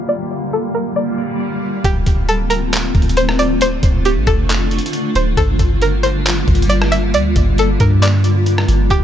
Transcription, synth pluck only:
0.09 0.50 D5 loud
0.53 0.74 A4 medium
0.75 0.95 A#4 medium
0.96 1.38 D5 medium
1.85 2.26 G4 loud
2.29 2.50 A4 medium
2.50 2.71 A#4 medium
3.17 3.38 C5 medium
3.39 3.60 D5 medium
3.62 4.03 C5 loud
4.05 4.26 G4 medium
4.27 4.48 A4 medium
5.16 5.37 C5 loud
5.37 5.79 A4 loud
5.82 6.03 A#4 medium
6.03 6.24 C5 medium
6.69 6.91 D5 medium
6.92 7.13 E5 medium
7.14 7.56 D5 loud
7.59 7.80 A4 medium
7.80 8.01 A#4 medium
8.02 8.44 D5 medium
8.91 9.04 G4 loud

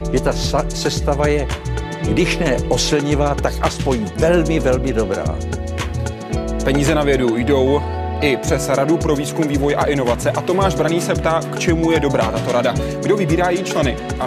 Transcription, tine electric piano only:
0.00 1.99 E3 medium
0.00 2.00 E4 medium
0.00 2.00 F#4 medium
0.00 2.01 A4 medium
0.00 2.02 D5 medium
2.01 4.13 E3 medium
2.01 4.14 E4 medium
2.01 4.15 F#4 medium
2.06 4.16 A4 medium
2.06 4.17 B4 medium
4.16 6.27 A3 medium
4.16 6.28 E4 medium
4.16 6.29 F#4 medium
4.21 6.30 B4 medium
4.21 6.31 C#5 medium
6.30 8.42 A3 medium
6.30 8.42 E4 medium
6.30 8.43 F#4 medium
6.35 8.44 B4 medium
6.35 8.19 E5 medium
7.67 7.92 A5 medium
7.94 8.19 F#5 medium
8.21 8.45 E5 medium
8.44 10.56 D3 medium
8.44 10.57 D4 medium
8.44 8.54 E4 medium
8.49 10.58 B4 medium
8.49 10.59 E5 medium
8.54 10.60 F#4 medium
10.58 12.17 D3 medium
10.58 12.18 D4 medium
10.58 12.19 F#4 medium
10.63 12.20 B4 medium
10.63 11.42 E5 medium
11.84 11.95 A5 medium
11.96 12.09 F#5 medium
12.10 12.36 D5 medium
12.21 12.75 F#3 medium
12.21 12.75 C#4 medium
12.21 12.76 G4 medium
12.21 12.76 A#4 medium
12.21 12.77 E5 medium
12.73 14.21 D3 medium
12.73 14.21 D4 medium
12.73 14.21 F#4 medium
12.78 14.21 A4 medium
12.78 14.21 C#5 medium

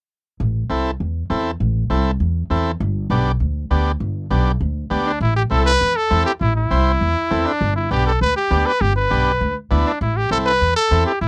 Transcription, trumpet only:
5.06 5.20 D4 medium
5.21 5.35 E4 medium
5.36 5.43 G4 medium
5.51 5.65 A4 medium
5.66 5.98 B4 loud
5.96 6.25 A4 loud
6.26 6.33 G4 medium
6.41 6.55 E4 medium
6.56 7.48 E4 medium
7.46 7.75 D4 medium
7.76 7.90 E4 medium
7.92 8.05 G4 medium
8.07 8.20 A4 medium
8.21 8.35 B4 loud
8.36 8.68 G4 medium
8.66 8.82 B4 medium
8.81 8.95 G4 medium
8.96 9.55 B4 medium
9.86 10.00 D4 medium
10.01 10.18 E4 medium
10.16 10.31 G4 medium
10.31 10.38 A4 medium
10.46 10.74 B4 loud
10.76 11.04 A4 medium
11.06 11.20 G4 medium
11.21 11.27 E4 medium

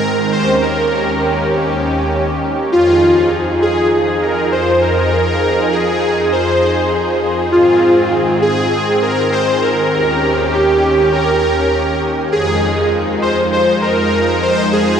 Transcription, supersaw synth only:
0.00 0.28 A#4 loud
0.32 0.63 C5 loud
0.62 1.48 A#4 loud
2.72 3.28 F4 loud
3.62 4.24 G#4 loud
4.22 4.53 A#4 loud
4.52 4.80 C5 loud
4.82 5.75 A#4 loud
5.72 6.28 G#4 loud
6.32 7.18 C5 loud
7.52 8.08 F4 loud
8.42 9.04 G#4 loud
9.02 9.33 A#4 loud
9.32 9.60 C5 loud
9.62 10.55 A#4 loud
10.52 11.14 G4 medium
11.12 11.98 A#4 medium
12.32 12.88 G#4 loud
13.22 13.36 C5 loud
13.52 13.83 C5 loud
13.82 14.44 A#4 loud
14.42 14.73 C5 loud
14.72 14.99 G#4 loud

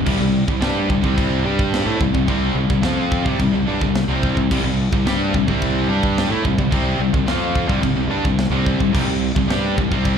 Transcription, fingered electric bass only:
0.06 0.19 C2 medium
0.20 0.46 C2 medium
0.48 0.61 C2 medium
0.62 0.88 G2 loud
0.89 1.02 C2 medium
1.03 1.42 C2 loud
1.45 1.83 G2 loud
1.86 1.99 A2 loud
2.00 2.13 C2 medium
2.14 2.27 C2 medium
2.28 2.54 C2 medium
2.55 2.68 C2 medium
2.70 2.82 C2 medium
2.83 3.22 F2 loud
3.26 3.38 C2 loud
3.39 3.52 C2 medium
3.54 3.66 C2 medium
3.67 3.80 G2 loud
3.82 4.07 C2 medium
4.08 4.34 C2 loud
4.37 4.49 C2 medium
4.51 4.63 C2 medium
4.64 4.89 C2 medium
4.92 5.05 C2 medium
5.06 5.31 G2 medium
5.34 5.47 C2 medium
5.48 5.86 C2 medium
5.88 6.27 G2 loud
6.29 6.43 A2 loud
6.45 6.57 C2 medium
6.58 6.71 C2 medium
6.72 6.98 C2 medium
6.99 7.12 C2 medium
7.14 7.25 C2 medium
7.26 7.65 F2 medium
7.69 7.82 C2 medium
7.83 7.94 C2 medium
7.95 8.07 C2 medium
8.08 8.22 G2 loud
8.25 8.50 C2 medium
8.50 8.77 C2 loud
8.80 8.93 C2 medium
8.94 9.07 C2 loud
9.08 9.33 C2 medium
9.36 9.48 C2 medium
9.48 9.75 G2 loud
9.78 9.90 C2 medium
9.91 10.17 C2 loud

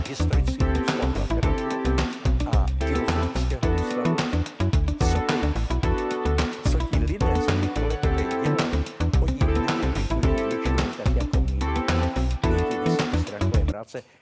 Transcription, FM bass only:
0.20 0.29 E2 medium
0.33 0.52 C2 loud
0.60 0.79 D2 medium
1.02 1.11 C2 medium
1.15 1.26 G1 medium
1.30 1.39 A1 medium
1.43 1.53 D2 loud
1.85 2.04 C2 medium
2.25 2.44 B1 loud
2.53 2.82 C2 medium
2.81 3.00 D2 medium
3.08 3.27 E2 medium
3.35 3.55 B1 medium
3.63 3.82 E2 loud
4.05 4.14 E3 loud
4.33 4.42 E2 medium
4.60 4.69 F#2 medium
4.73 4.92 D2 loud
5.01 5.20 E2 loud
5.43 5.52 D2 medium
5.55 5.66 A1 medium
5.70 5.79 B1 medium
5.83 5.93 E2 loud
6.25 6.45 D2 medium
6.66 6.85 B1 loud
6.93 7.12 D2 loud
7.21 7.40 E2 medium
7.48 7.67 F#2 medium
7.76 7.95 A1 medium
8.03 8.23 D2 loud
8.45 8.54 D3 medium
8.73 8.82 D2 medium
9.00 9.09 E2 medium
9.13 9.33 C2 loud
9.41 9.60 D2 loud
9.83 9.92 C2 medium
9.96 10.06 G1 loud
10.10 10.19 A1 medium
10.23 10.34 D2 loud
10.65 10.85 C2 medium
11.06 11.25 B1 medium
11.33 11.62 C2 loud
11.61 11.80 D2 medium
11.89 12.08 E2 medium
12.16 12.35 B1 medium
12.44 12.63 E2 loud
12.86 12.95 E3 medium
13.13 13.22 E2 medium
13.41 13.50 F#2 medium
13.54 13.72 D2 medium

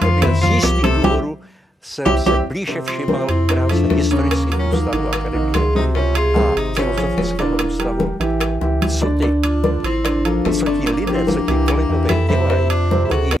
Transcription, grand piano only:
0.01 0.18 F3 medium
0.01 0.18 F4 medium
0.01 0.19 F5 medium
0.21 0.38 C4 medium
0.21 0.38 C5 medium
0.21 0.39 C6 medium
0.42 0.76 F3 medium
0.42 0.76 F4 medium
0.42 0.76 F5 medium
0.83 1.00 C3 loud
0.83 1.00 C4 medium
0.83 1.00 C5 medium
1.03 1.17 C4 medium
1.03 1.17 E4 medium
1.03 1.17 G4 medium
2.06 2.19 C4 medium
2.06 2.19 E4 loud
2.06 2.19 G4 medium
2.27 2.40 C4 medium
2.27 2.40 E4 medium
2.27 2.40 G4 loud
2.68 3.01 C3 medium
2.68 3.02 C4 medium
2.68 3.02 C5 medium
3.09 3.42 C3 medium
3.09 3.43 C4 medium
3.09 3.43 C5 medium
3.49 3.66 C3 medium
3.49 3.66 C4 medium
3.49 3.66 C5 medium
3.70 4.03 F3 medium
3.70 4.04 E4 medium
3.70 4.04 F4 medium
4.11 4.44 C#3 medium
4.11 4.45 C#4 medium
4.11 4.45 C#5 medium
4.52 4.86 F#3 medium
4.52 4.86 F#4 medium
4.52 4.86 A#4 medium
4.92 5.26 D#3 medium
4.92 5.26 D#4 medium
4.92 5.26 F#4 medium
5.34 5.68 D#3 medium
5.34 5.68 D#4 medium
5.34 5.68 F#4 medium
5.75 5.91 C3 medium
5.75 5.92 C4 medium
5.75 5.92 C5 medium
5.96 6.29 C3 medium
5.96 6.29 C4 medium
5.96 6.29 C5 medium
6.37 6.70 C3 medium
6.37 6.70 C4 medium
6.37 6.70 C5 medium
6.77 6.94 C3 medium
6.77 6.94 C4 medium
6.77 6.94 C5 medium
6.97 7.31 F3 medium
6.97 7.31 F4 medium
6.97 7.31 G#4 medium
7.39 7.72 D3 medium
7.39 7.72 D4 medium
7.39 7.73 D5 medium
7.79 8.13 G3 medium
7.79 8.13 G4 medium
7.79 8.13 A#4 medium
8.20 8.54 E3 medium
8.20 8.54 E4 medium
8.20 8.54 G4 medium
8.61 8.94 E3 medium
8.61 8.95 E4 medium
8.61 8.95 G4 medium
9.02 9.18 D3 medium
9.02 9.18 D4 medium
9.02 9.19 D5 medium
9.22 9.56 D3 medium
9.22 9.56 D4 medium
9.22 9.56 D5 medium
9.63 9.97 D3 medium
9.63 9.97 D4 medium
9.63 9.97 D5 medium
10.04 10.21 D3 medium
10.04 10.21 D4 medium
10.04 10.21 D5 medium
10.24 10.58 F3 medium
10.24 10.58 F4 medium
10.24 10.58 A4 medium
10.66 10.99 D3 medium
10.66 11.00 D4 medium
10.66 11.00 D5 medium
11.06 11.40 F3 medium
11.06 11.40 F4 medium
11.06 11.40 G4 medium
11.48 11.81 E3 medium
11.48 11.81 E4 medium
11.48 11.82 G4 medium
11.89 12.22 E3 medium
11.89 12.22 E4 medium
11.89 12.23 G4 medium
12.29 12.46 C3 medium
12.29 12.46 C4 medium
12.29 12.46 C5 medium
12.50 12.83 C3 medium
12.50 12.84 C4 medium
12.50 12.84 C5 medium
12.91 13.24 C3 medium
12.91 13.24 C4 medium
12.91 13.25 C5 medium
13.33 13.37 D3 medium
13.33 13.37 D4 medium
13.33 13.37 D5 medium

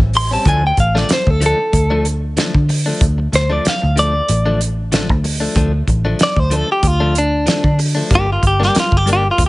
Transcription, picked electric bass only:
0.00 0.36 A1 medium
0.46 0.71 D2 loud
0.78 1.03 A1 medium
1.27 1.52 D2 medium
1.73 2.37 D2 loud
2.55 2.91 D3 medium
3.01 3.26 D2 medium
3.33 3.58 D2 medium
3.66 muted picked electric bass stroke soft
3.83 4.19 D2 medium
4.29 5.10 A1 medium
5.10 5.46 D2 medium
5.56 5.81 D2 loud
5.87 6.13 A1 medium
6.36 6.62 D2 medium
6.83 7.47 D2 medium
7.64 8.01 D3 medium
8.11 8.36 G1 medium
8.43 8.68 G1 medium
8.76 muted picked electric bass stroke soft
8.92 9.29 G1 medium
9.38 9.49 D2 medium

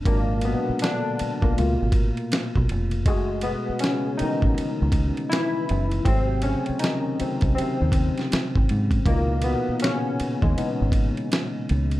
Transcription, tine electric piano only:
0.06 0.42 A#2 medium
0.06 1.15 F#3 medium
0.06 1.15 G#3 medium
0.06 0.41 A#3 loud
0.06 0.81 D4 medium
0.45 0.80 B2 medium
0.45 0.79 B3 loud
0.82 1.39 D3 medium
0.82 1.44 D4 loud
1.42 2.65 A#2 medium
1.42 2.64 A#3 medium
1.57 2.65 B2 medium
1.57 2.65 A3 medium
1.57 2.66 F4 medium
3.06 4.18 G#3 medium
3.06 4.18 A3 medium
3.06 6.03 F#4 medium
3.06 3.24 G#4 medium
3.43 3.79 B2 medium
3.43 3.78 B3 loud
3.80 4.17 C#3 medium
3.80 4.19 C#4 loud
4.17 5.28 D#3 medium
4.17 4.53 E3 medium
4.17 4.52 G#3 medium
4.17 4.53 A3 soft
4.17 5.34 D#4 loud
5.29 5.88 E3 medium
5.29 5.87 E4 loud
6.05 6.42 C3 medium
6.05 6.59 F#3 medium
6.05 6.60 A3 medium
6.05 6.07 C4 loud
6.05 6.60 C4 medium
6.43 6.79 C#3 medium
6.43 6.78 C#4 loud
6.79 7.52 D#3 medium
6.79 7.57 D#4 medium
7.20 7.53 F#3 medium
7.20 7.53 A3 soft
7.20 7.53 C4 medium
7.55 8.28 C3 medium
7.55 8.26 C4 medium
9.06 9.42 A#2 medium
9.06 9.45 B2 medium
9.06 9.60 E3 medium
9.06 9.45 A#3 loud
9.06 9.60 D#4 medium
9.44 9.79 B2 medium
9.44 9.82 B3 loud
9.82 10.39 C#3 medium
9.82 10.44 C#4 loud
10.42 11.65 G#3 medium
10.42 11.66 G#4 medium
10.57 10.90 E3 soft
10.57 10.90 B3 medium
10.57 10.91 D#4 medium

